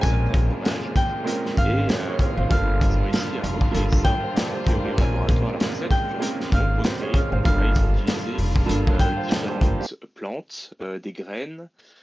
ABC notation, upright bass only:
X:1
M:4/4
L:1/16
Q:"Swing 16ths" 1/4=97
K:Gm
V:1 name="Upright bass" clef=bass
B,,,2 B,,, z6 z _A,,,2 z3 A,,, | G,,,4 z2 F,,,2 G,,,2 z4 G,,, z | B,,,2 B,,, z6 z _A,,,2 z3 A,,, | G,,,4 z2 F,,,2 G,,,2 z4 G,,, z |]